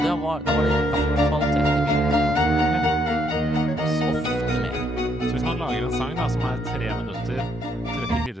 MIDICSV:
0, 0, Header, 1, 8, 480
1, 0, Start_track
1, 0, Key_signature, -6, "minor"
1, 0, Tempo, 473560
1, 473, Time_signature, 4, 2, 24, 8
1, 5274, Tempo, 483481
1, 8310, End_track
2, 0, Start_track
2, 0, Title_t, "Violin section"
2, 0, Program_c, 0, 48
2, 470, Note_on_c, 0, 82, 82
2, 551, Note_off_c, 0, 82, 0
2, 718, Note_on_c, 0, 82, 71
2, 799, Note_off_c, 0, 82, 0
2, 952, Note_on_c, 0, 82, 72
2, 1033, Note_off_c, 0, 82, 0
2, 1193, Note_on_c, 0, 82, 64
2, 1274, Note_off_c, 0, 82, 0
2, 1426, Note_on_c, 0, 82, 66
2, 1507, Note_off_c, 0, 82, 0
2, 1665, Note_on_c, 0, 82, 67
2, 1746, Note_off_c, 0, 82, 0
2, 1899, Note_on_c, 0, 82, 63
2, 1980, Note_off_c, 0, 82, 0
2, 2138, Note_on_c, 0, 82, 69
2, 2219, Note_off_c, 0, 82, 0
2, 2387, Note_on_c, 0, 82, 79
2, 2468, Note_off_c, 0, 82, 0
2, 2622, Note_on_c, 0, 82, 66
2, 2703, Note_off_c, 0, 82, 0
2, 2870, Note_on_c, 0, 82, 63
2, 2951, Note_off_c, 0, 82, 0
2, 3108, Note_on_c, 0, 82, 61
2, 3189, Note_off_c, 0, 82, 0
2, 3342, Note_on_c, 0, 82, 60
2, 3423, Note_off_c, 0, 82, 0
2, 3590, Note_on_c, 0, 82, 62
2, 3671, Note_off_c, 0, 82, 0
2, 3828, Note_on_c, 0, 82, 56
2, 3910, Note_off_c, 0, 82, 0
2, 4072, Note_on_c, 0, 82, 58
2, 4153, Note_off_c, 0, 82, 0
2, 4305, Note_on_c, 0, 87, 70
2, 4386, Note_off_c, 0, 87, 0
2, 4554, Note_on_c, 0, 87, 63
2, 4635, Note_off_c, 0, 87, 0
2, 4806, Note_on_c, 0, 87, 51
2, 4887, Note_off_c, 0, 87, 0
2, 5042, Note_on_c, 0, 87, 48
2, 5123, Note_off_c, 0, 87, 0
2, 5284, Note_on_c, 0, 87, 49
2, 5363, Note_off_c, 0, 87, 0
2, 5526, Note_on_c, 0, 87, 47
2, 5605, Note_off_c, 0, 87, 0
2, 5763, Note_on_c, 0, 87, 48
2, 5843, Note_off_c, 0, 87, 0
2, 5991, Note_on_c, 0, 87, 49
2, 6070, Note_off_c, 0, 87, 0
2, 6227, Note_on_c, 0, 82, 52
2, 6306, Note_off_c, 0, 82, 0
2, 6469, Note_on_c, 0, 82, 45
2, 6548, Note_off_c, 0, 82, 0
2, 6721, Note_on_c, 0, 82, 45
2, 6800, Note_off_c, 0, 82, 0
2, 6957, Note_on_c, 0, 82, 41
2, 7036, Note_off_c, 0, 82, 0
2, 7206, Note_on_c, 0, 82, 41
2, 7285, Note_off_c, 0, 82, 0
2, 7447, Note_on_c, 0, 82, 43
2, 7526, Note_off_c, 0, 82, 0
2, 7683, Note_on_c, 0, 82, 40
2, 7763, Note_off_c, 0, 82, 0
2, 7925, Note_on_c, 0, 82, 45
2, 8004, Note_off_c, 0, 82, 0
2, 8310, End_track
3, 0, Start_track
3, 0, Title_t, "Violin section"
3, 0, Program_c, 1, 48
3, 476, Note_on_c, 1, 77, 76
3, 557, Note_off_c, 1, 77, 0
3, 712, Note_on_c, 1, 77, 63
3, 793, Note_off_c, 1, 77, 0
3, 952, Note_on_c, 1, 77, 71
3, 1033, Note_off_c, 1, 77, 0
3, 1187, Note_on_c, 1, 77, 70
3, 1268, Note_off_c, 1, 77, 0
3, 1425, Note_on_c, 1, 77, 71
3, 1506, Note_off_c, 1, 77, 0
3, 1667, Note_on_c, 1, 77, 70
3, 1748, Note_off_c, 1, 77, 0
3, 1903, Note_on_c, 1, 77, 72
3, 1984, Note_off_c, 1, 77, 0
3, 2146, Note_on_c, 1, 77, 66
3, 2227, Note_off_c, 1, 77, 0
3, 2389, Note_on_c, 1, 78, 75
3, 2470, Note_off_c, 1, 78, 0
3, 2628, Note_on_c, 1, 78, 64
3, 2709, Note_off_c, 1, 78, 0
3, 2871, Note_on_c, 1, 78, 70
3, 2952, Note_off_c, 1, 78, 0
3, 3107, Note_on_c, 1, 78, 62
3, 3188, Note_off_c, 1, 78, 0
3, 3343, Note_on_c, 1, 78, 66
3, 3424, Note_off_c, 1, 78, 0
3, 3588, Note_on_c, 1, 78, 61
3, 3669, Note_off_c, 1, 78, 0
3, 3827, Note_on_c, 1, 78, 63
3, 3908, Note_off_c, 1, 78, 0
3, 4065, Note_on_c, 1, 78, 65
3, 4146, Note_off_c, 1, 78, 0
3, 4298, Note_on_c, 1, 78, 71
3, 4379, Note_off_c, 1, 78, 0
3, 4541, Note_on_c, 1, 78, 55
3, 4622, Note_off_c, 1, 78, 0
3, 4790, Note_on_c, 1, 78, 60
3, 4871, Note_off_c, 1, 78, 0
3, 5034, Note_on_c, 1, 78, 58
3, 5115, Note_off_c, 1, 78, 0
3, 5268, Note_on_c, 1, 78, 52
3, 5348, Note_off_c, 1, 78, 0
3, 5509, Note_on_c, 1, 78, 50
3, 5588, Note_off_c, 1, 78, 0
3, 5751, Note_on_c, 1, 78, 50
3, 5831, Note_off_c, 1, 78, 0
3, 5989, Note_on_c, 1, 78, 45
3, 6069, Note_off_c, 1, 78, 0
3, 6228, Note_on_c, 1, 78, 48
3, 6307, Note_off_c, 1, 78, 0
3, 6473, Note_on_c, 1, 78, 42
3, 6552, Note_off_c, 1, 78, 0
3, 6713, Note_on_c, 1, 78, 45
3, 6793, Note_off_c, 1, 78, 0
3, 6955, Note_on_c, 1, 78, 42
3, 7034, Note_off_c, 1, 78, 0
3, 7193, Note_on_c, 1, 77, 44
3, 7272, Note_off_c, 1, 77, 0
3, 7426, Note_on_c, 1, 77, 40
3, 7506, Note_off_c, 1, 77, 0
3, 7667, Note_on_c, 1, 77, 45
3, 7746, Note_off_c, 1, 77, 0
3, 7907, Note_on_c, 1, 86, 61
3, 7909, Note_on_c, 1, 77, 41
3, 7989, Note_off_c, 1, 77, 0
3, 8134, Note_off_c, 1, 86, 0
3, 8153, Note_on_c, 1, 82, 73
3, 8310, Note_off_c, 1, 82, 0
3, 8310, End_track
4, 0, Start_track
4, 0, Title_t, "Clarinet"
4, 0, Program_c, 2, 71
4, 0, Note_on_c, 2, 62, 89
4, 220, Note_off_c, 2, 62, 0
4, 472, Note_on_c, 2, 70, 111
4, 1151, Note_off_c, 2, 70, 0
4, 1192, Note_on_c, 2, 74, 110
4, 1299, Note_off_c, 2, 74, 0
4, 1431, Note_on_c, 2, 77, 109
4, 2134, Note_off_c, 2, 77, 0
4, 2150, Note_on_c, 2, 77, 122
4, 2394, Note_on_c, 2, 78, 115
4, 2409, Note_off_c, 2, 77, 0
4, 3110, Note_on_c, 2, 77, 100
4, 3125, Note_off_c, 2, 78, 0
4, 3348, Note_off_c, 2, 77, 0
4, 3355, Note_on_c, 2, 75, 87
4, 3704, Note_off_c, 2, 75, 0
4, 3728, Note_on_c, 2, 73, 82
4, 3777, Note_off_c, 2, 73, 0
4, 3840, Note_on_c, 2, 75, 108
4, 4186, Note_off_c, 2, 75, 0
4, 4202, Note_on_c, 2, 70, 86
4, 4253, Note_off_c, 2, 70, 0
4, 4313, Note_on_c, 2, 71, 97
4, 4557, Note_on_c, 2, 70, 84
4, 4573, Note_off_c, 2, 71, 0
4, 4784, Note_off_c, 2, 70, 0
4, 4790, Note_on_c, 2, 68, 76
4, 4899, Note_off_c, 2, 68, 0
4, 5032, Note_on_c, 2, 66, 77
4, 5141, Note_off_c, 2, 66, 0
4, 5272, Note_on_c, 2, 69, 75
4, 5379, Note_off_c, 2, 69, 0
4, 5506, Note_on_c, 2, 68, 65
4, 5735, Note_off_c, 2, 68, 0
4, 5741, Note_on_c, 2, 66, 76
4, 6098, Note_off_c, 2, 66, 0
4, 6108, Note_on_c, 2, 68, 55
4, 6216, Note_on_c, 2, 70, 69
4, 6231, Note_off_c, 2, 68, 0
4, 7670, Note_off_c, 2, 70, 0
4, 8310, End_track
5, 0, Start_track
5, 0, Title_t, "Viola section"
5, 0, Program_c, 3, 48
5, 1, Note_on_c, 3, 62, 64
5, 82, Note_off_c, 3, 62, 0
5, 479, Note_on_c, 3, 62, 76
5, 560, Note_off_c, 3, 62, 0
5, 723, Note_on_c, 3, 62, 64
5, 804, Note_off_c, 3, 62, 0
5, 960, Note_on_c, 3, 62, 74
5, 1041, Note_off_c, 3, 62, 0
5, 1193, Note_on_c, 3, 62, 67
5, 1274, Note_off_c, 3, 62, 0
5, 1433, Note_on_c, 3, 62, 72
5, 1514, Note_off_c, 3, 62, 0
5, 1670, Note_on_c, 3, 62, 64
5, 1751, Note_off_c, 3, 62, 0
5, 1909, Note_on_c, 3, 62, 66
5, 1990, Note_off_c, 3, 62, 0
5, 2150, Note_on_c, 3, 62, 64
5, 2231, Note_off_c, 3, 62, 0
5, 2395, Note_on_c, 3, 58, 67
5, 2476, Note_off_c, 3, 58, 0
5, 2631, Note_on_c, 3, 58, 63
5, 2712, Note_off_c, 3, 58, 0
5, 2870, Note_on_c, 3, 58, 74
5, 2951, Note_off_c, 3, 58, 0
5, 3112, Note_on_c, 3, 58, 68
5, 3193, Note_off_c, 3, 58, 0
5, 3354, Note_on_c, 3, 58, 64
5, 3435, Note_off_c, 3, 58, 0
5, 3594, Note_on_c, 3, 58, 58
5, 3675, Note_off_c, 3, 58, 0
5, 3832, Note_on_c, 3, 58, 61
5, 3913, Note_off_c, 3, 58, 0
5, 4069, Note_on_c, 3, 58, 54
5, 4150, Note_off_c, 3, 58, 0
5, 4310, Note_on_c, 3, 59, 67
5, 4391, Note_off_c, 3, 59, 0
5, 4550, Note_on_c, 3, 59, 61
5, 4631, Note_off_c, 3, 59, 0
5, 4792, Note_on_c, 3, 59, 58
5, 4873, Note_off_c, 3, 59, 0
5, 5032, Note_on_c, 3, 59, 57
5, 5113, Note_off_c, 3, 59, 0
5, 5274, Note_on_c, 3, 59, 51
5, 5354, Note_off_c, 3, 59, 0
5, 5511, Note_on_c, 3, 59, 47
5, 5591, Note_off_c, 3, 59, 0
5, 5748, Note_on_c, 3, 59, 44
5, 5827, Note_off_c, 3, 59, 0
5, 5988, Note_on_c, 3, 59, 44
5, 6068, Note_off_c, 3, 59, 0
5, 6231, Note_on_c, 3, 63, 48
5, 6310, Note_off_c, 3, 63, 0
5, 6472, Note_on_c, 3, 63, 44
5, 6551, Note_off_c, 3, 63, 0
5, 6709, Note_on_c, 3, 63, 46
5, 6788, Note_off_c, 3, 63, 0
5, 6956, Note_on_c, 3, 63, 45
5, 7035, Note_off_c, 3, 63, 0
5, 7198, Note_on_c, 3, 62, 47
5, 7277, Note_off_c, 3, 62, 0
5, 7441, Note_on_c, 3, 62, 37
5, 7521, Note_off_c, 3, 62, 0
5, 7682, Note_on_c, 3, 62, 43
5, 7761, Note_off_c, 3, 62, 0
5, 7926, Note_on_c, 3, 62, 39
5, 8006, Note_off_c, 3, 62, 0
5, 8310, End_track
6, 0, Start_track
6, 0, Title_t, "Cello section"
6, 0, Program_c, 4, 48
6, 474, Note_on_c, 4, 50, 92
6, 897, Note_off_c, 4, 50, 0
6, 953, Note_on_c, 4, 50, 86
6, 1374, Note_off_c, 4, 50, 0
6, 1430, Note_on_c, 4, 50, 83
6, 1851, Note_off_c, 4, 50, 0
6, 1912, Note_on_c, 4, 50, 85
6, 2334, Note_off_c, 4, 50, 0
6, 2387, Note_on_c, 4, 51, 97
6, 2811, Note_off_c, 4, 51, 0
6, 2870, Note_on_c, 4, 51, 72
6, 3291, Note_off_c, 4, 51, 0
6, 3350, Note_on_c, 4, 51, 80
6, 3772, Note_off_c, 4, 51, 0
6, 3828, Note_on_c, 4, 51, 69
6, 4251, Note_off_c, 4, 51, 0
6, 4308, Note_on_c, 4, 47, 80
6, 4734, Note_off_c, 4, 47, 0
6, 4792, Note_on_c, 4, 47, 68
6, 5218, Note_off_c, 4, 47, 0
6, 5270, Note_on_c, 4, 47, 70
6, 5691, Note_off_c, 4, 47, 0
6, 5746, Note_on_c, 4, 47, 56
6, 6171, Note_off_c, 4, 47, 0
6, 6225, Note_on_c, 4, 46, 60
6, 6654, Note_off_c, 4, 46, 0
6, 6709, Note_on_c, 4, 46, 54
6, 7137, Note_off_c, 4, 46, 0
6, 7191, Note_on_c, 4, 46, 57
6, 7618, Note_off_c, 4, 46, 0
6, 7673, Note_on_c, 4, 46, 55
6, 7911, Note_off_c, 4, 46, 0
6, 7915, Note_on_c, 4, 62, 67
6, 7994, Note_off_c, 4, 62, 0
6, 8154, Note_on_c, 4, 58, 90
6, 8233, Note_off_c, 4, 58, 0
6, 8310, End_track
7, 0, Start_track
7, 0, Title_t, "Double bass section"
7, 0, Program_c, 5, 48
7, 475, Note_on_c, 5, 38, 91
7, 897, Note_off_c, 5, 38, 0
7, 954, Note_on_c, 5, 38, 80
7, 1375, Note_off_c, 5, 38, 0
7, 1432, Note_on_c, 5, 38, 80
7, 1852, Note_off_c, 5, 38, 0
7, 1910, Note_on_c, 5, 38, 77
7, 2332, Note_off_c, 5, 38, 0
7, 2386, Note_on_c, 5, 39, 86
7, 2810, Note_off_c, 5, 39, 0
7, 2869, Note_on_c, 5, 39, 70
7, 3291, Note_off_c, 5, 39, 0
7, 3347, Note_on_c, 5, 39, 77
7, 3770, Note_off_c, 5, 39, 0
7, 3829, Note_on_c, 5, 39, 73
7, 4252, Note_off_c, 5, 39, 0
7, 4305, Note_on_c, 5, 35, 74
7, 4733, Note_off_c, 5, 35, 0
7, 4788, Note_on_c, 5, 35, 67
7, 5216, Note_off_c, 5, 35, 0
7, 5268, Note_on_c, 5, 35, 59
7, 5690, Note_off_c, 5, 35, 0
7, 5747, Note_on_c, 5, 35, 59
7, 6172, Note_off_c, 5, 35, 0
7, 6226, Note_on_c, 5, 34, 55
7, 6654, Note_off_c, 5, 34, 0
7, 6714, Note_on_c, 5, 34, 52
7, 7139, Note_off_c, 5, 34, 0
7, 7196, Note_on_c, 5, 34, 48
7, 7621, Note_off_c, 5, 34, 0
7, 7680, Note_on_c, 5, 34, 50
7, 8102, Note_off_c, 5, 34, 0
7, 8155, Note_on_c, 5, 39, 66
7, 8310, Note_off_c, 5, 39, 0
7, 8310, End_track
8, 0, Start_track
8, 0, Title_t, "Tuba"
8, 0, Program_c, 6, 58
8, 470, Note_on_c, 6, 38, 86
8, 895, Note_off_c, 6, 38, 0
8, 948, Note_on_c, 6, 38, 84
8, 1372, Note_off_c, 6, 38, 0
8, 1429, Note_on_c, 6, 38, 89
8, 1851, Note_off_c, 6, 38, 0
8, 1901, Note_on_c, 6, 38, 89
8, 2328, Note_off_c, 6, 38, 0
8, 2384, Note_on_c, 6, 39, 84
8, 2809, Note_off_c, 6, 39, 0
8, 2862, Note_on_c, 6, 39, 74
8, 3288, Note_off_c, 6, 39, 0
8, 3341, Note_on_c, 6, 39, 73
8, 3767, Note_off_c, 6, 39, 0
8, 3823, Note_on_c, 6, 39, 70
8, 4249, Note_off_c, 6, 39, 0
8, 4299, Note_on_c, 6, 35, 74
8, 4730, Note_off_c, 6, 35, 0
8, 4785, Note_on_c, 6, 35, 73
8, 5214, Note_off_c, 6, 35, 0
8, 5266, Note_on_c, 6, 35, 67
8, 5689, Note_off_c, 6, 35, 0
8, 5746, Note_on_c, 6, 35, 57
8, 6171, Note_off_c, 6, 35, 0
8, 6232, Note_on_c, 6, 34, 57
8, 6657, Note_off_c, 6, 34, 0
8, 6713, Note_on_c, 6, 34, 55
8, 7070, Note_off_c, 6, 34, 0
8, 7198, Note_on_c, 6, 34, 52
8, 7621, Note_off_c, 6, 34, 0
8, 7680, Note_on_c, 6, 34, 52
8, 8101, Note_off_c, 6, 34, 0
8, 8310, End_track
0, 0, End_of_file